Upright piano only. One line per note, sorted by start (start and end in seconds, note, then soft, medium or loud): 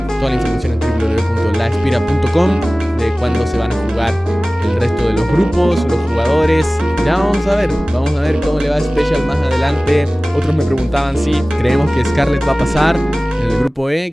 0.36 0.42 A#3 medium
0.36 0.42 C4 medium
0.36 0.42 D#4 medium
0.36 0.42 F4 medium
0.45 0.58 A#3 medium
0.45 0.58 C4 medium
0.45 0.58 D#4 medium
0.45 0.58 F4 medium
0.63 0.76 A#3 medium
0.63 0.76 C4 medium
0.63 0.76 D#4 medium
0.63 0.76 F4 medium
0.81 1.19 A#3 medium
0.81 1.20 C4 medium
0.81 1.19 D#4 medium
0.81 1.20 F4 medium
1.36 1.54 A#3 medium
1.36 1.54 C4 medium
1.36 1.54 D#4 medium
1.36 1.55 F4 medium
1.72 1.91 G#3 medium
1.72 1.92 C4 medium
1.72 1.92 D#4 medium
1.72 1.92 G4 medium
1.98 2.26 G#3 medium
1.98 2.26 C4 medium
1.98 2.26 D#4 medium
1.98 2.27 G#4 medium
2.45 2.96 G#3 loud
2.45 2.96 C#4 medium
2.45 2.96 D4 medium
2.45 2.96 F#4 loud
3.26 3.33 F#3 medium
3.26 3.32 A#3 medium
3.26 3.33 C#4 medium
3.26 3.33 F4 medium
3.35 3.48 F#3 medium
3.35 3.48 A#3 medium
3.35 3.48 C#4 medium
3.35 3.48 D#4 medium
3.53 3.66 F#3 medium
3.53 3.66 A#3 medium
3.53 3.66 C#4 medium
3.53 3.66 F4 medium
3.71 4.09 G#3 medium
3.71 4.09 A#3 medium
3.71 4.09 E4 medium
3.71 4.09 G4 medium
4.25 4.44 G#3 medium
4.25 4.44 A#3 medium
4.25 4.44 E4 medium
4.25 4.44 G4 medium
4.62 4.81 G#3 medium
4.62 4.81 B3 medium
4.62 4.81 D#4 medium
4.62 4.81 F4 medium
4.89 5.17 G#3 medium
4.89 5.17 B3 medium
4.89 5.17 D#4 medium
4.89 5.17 F4 medium
5.34 5.85 G#3 medium
5.34 5.85 B3 medium
5.34 5.85 D4 medium
5.34 5.85 F4 medium
5.88 6.14 F#3 medium
5.88 6.14 A#3 medium
5.88 6.14 C#4 medium
5.88 6.14 F4 medium
6.25 6.63 F#3 medium
6.25 6.63 A#3 medium
6.25 6.63 C#4 medium
6.25 6.63 F#4 medium
6.79 6.92 F#3 medium
6.79 6.92 A#3 medium
6.79 6.92 C#4 medium
6.79 6.92 F4 medium
6.97 7.10 F#3 medium
6.97 7.10 A#3 medium
6.97 7.10 C#4 medium
6.97 7.10 F4 medium
7.16 7.34 F#3 medium
7.16 7.34 A#3 medium
7.16 7.34 C#4 medium
7.16 7.34 F4 medium
7.70 8.06 G#3 medium
7.70 8.06 A#3 medium
7.70 8.06 C#4 medium
7.70 8.07 E4 medium
8.24 8.31 A#3 medium
8.24 8.31 B3 medium
8.24 8.31 C#4 medium
8.24 8.31 G4 loud
8.34 8.65 A#3 medium
8.34 8.65 B3 medium
8.34 8.65 C#4 medium
8.34 8.65 D#4 loud
8.43 8.76 C#5 medium
8.79 9.04 A#3 loud
8.79 9.04 B3 medium
8.79 9.04 D#4 medium
8.79 9.04 F#4 loud
9.16 9.53 G#3 medium
9.16 9.53 B3 medium
9.16 9.53 D#4 medium
9.16 9.53 F#4 medium
9.69 9.82 A#3 medium
9.69 9.82 B3 medium
9.69 9.82 D#4 medium
9.69 9.82 F#4 medium
9.87 10.00 A#3 medium
9.87 10.00 B3 medium
9.87 10.00 D#4 medium
9.87 10.00 F#4 medium
10.06 10.24 A#3 medium
10.06 10.24 B3 medium
10.06 10.24 D#4 medium
10.06 10.24 F#4 medium
10.60 10.96 G#3 medium
10.60 10.96 B3 medium
10.60 10.96 D#4 medium
10.60 10.96 F4 medium
11.14 11.21 G#3 medium
11.14 11.21 A#3 medium
11.14 11.21 D4 medium
11.14 11.21 F4 medium
11.23 11.55 G#3 medium
11.23 11.55 A#3 medium
11.23 11.55 D4 medium
11.23 11.55 F4 medium
11.68 11.94 F#3 medium
11.68 11.94 G#3 medium
11.68 11.94 C#4 medium
11.68 11.94 F4 medium
12.04 12.43 F#3 medium
12.04 12.43 G#3 medium
12.04 12.42 C#4 medium
12.04 12.43 F4 medium
12.59 12.72 F#3 medium
12.59 12.72 G#3 medium
12.59 12.72 C#4 medium
12.59 12.72 F4 medium
12.77 12.90 F#3 medium
12.77 12.90 G#3 medium
12.77 12.90 C#4 medium
12.77 12.90 F4 medium
12.95 13.14 F#3 medium
12.95 13.14 G#3 medium
12.95 13.14 C#4 medium
12.95 13.14 F4 medium
13.50 13.68 A#3 medium
13.50 13.68 B3 medium
13.50 13.68 C#4 medium
13.50 13.68 F#4 medium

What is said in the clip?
toda la información en www.laespira.com de cuándo se van a jugar el resto de los grupos, los jugadores. Ya vamos a ver, vamos a ver cómo le va a Special más adelante. Otros me preguntaban si creemos que Scarlett va a pasar en el grupo E.